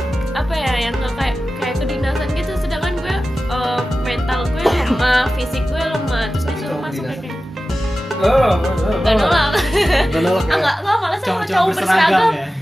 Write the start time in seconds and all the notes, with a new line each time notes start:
Already playing: C#2 F3 A#3 C#4 A#4 C#5
0.00 D#4 C5, shaker
0.13 C#4 A#4 C5, kick, shaker
0.27 shaker
0.40 G#1 A#4
0.54 shaker
0.67 F4 C#5, kick, shaker
0.81 shaker
0.94 G1 D#4 A#4 C5, cross-stick
1.08 C#4 A#4, shaker
1.20 F1 F3 C4 D#4 G#4 D#5, kick, shaker
1.35 shaker
1.48 D#4 C5
1.62 cross-stick, shaker
1.74 F3 C4 D#4 G#4, kick, shaker
1.89 G#4 C5 F5, shaker
2.02 C2
2.15 G4 D#5, cross-stick, shaker
2.29 D#4 C5 D#5, kick, shaker
2.43 shaker
2.56 F1
2.70 shaker
2.83 kick, cross-stick, shaker
2.97 C#4 A#4, shaker
3.09 C2 D#3 A#3 C4 G4, cross-stick
3.24 D#4 C5, shaker
3.37 D#4 C5, kick, high agogo, shaker
3.51 shaker
3.64 C#4 A#4 D#5, high agogo
3.78 cross-stick, mid tom, shaker
3.90 D#3 A#3 C4 G4, kick, high agogo, shaker
4.05 G4 D#5, shaker
4.18 A#1 F5, high agogo
4.31 D#4 C5, cross-stick, shaker
4.45 D#4 A#4 D#5, kick, shaker
4.59 high agogo, shaker
4.72 C2
4.86 high agogo, shaker
4.99 G4 D#5, kick, low woodblock, shaker
5.14 high agogo, shaker
5.26 A#1 D#4 C5 D#5, cross-stick
5.41 C#4 A#4, shaker
5.52 C2 D#3 G#3 C4 F#4 G4 D#5, kick, high agogo, shaker
5.61 G4
5.67 shaker
5.80 D#4 C5, high agogo, shaker
5.94 cross-stick, mid tom, shaker
6.06 D#3 G#3 B3 D#4, kick, high agogo, shaker
6.14 C4
6.21 C4 G#4, shaker
6.34 D#2, high agogo
6.48 A#3 G4, cross-stick, shaker
6.62 C4 G#4
7.30 C#4 A#4
7.57 D#4 C5
7.68 A#1 F3 A#3 C#4 G#4 C#5, kick, crash, high agogo, shaker
7.84 C4 G#4
7.96 D#4 C5, high agogo, shaker
8.11 C#5, cross-stick, shaker
8.24 kick, high agogo, low woodblock, shaker
8.37 C#4 A#4, mid tom
8.49 C#2 F3 A#3 C4 G#4 C5, high agogo, shaker
8.58 C#4
8.64 D#4 C5, cross-stick, shaker
8.78 kick, shaker
8.92 C#4 A#4, high agogo
9.05 G#1 A#4, shaker
9.19 D#4 C5, high agogo, shaker
9.31 F3 A#3 C#4 G#4 A#4 D#5, kick, cross-stick, shaker
9.46 high agogo
9.59 G1 D#4 A#4 C5, cross-stick, open hi-hat, shaker
9.73 shaker
9.85 G#1 A#3 C4 G4 A#4, kick, high agogo, shaker
9.94 G#4
10.00 C#4 A#4
10.13 G4 A#4 D#5, high agogo, shaker
10.27 cross-stick, shaker
10.40 kick, high agogo, low woodblock, shaker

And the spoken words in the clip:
apa ya yang nggak kayak kayak kedinasan gitu sedangkan gue eh, mental gue lemah fisik gue lemah terus Tapi disuruh masuk kayak Oh, nggak nolak nggak nolak Ah, ya nggak nggak malas sama cowok berseragam ya?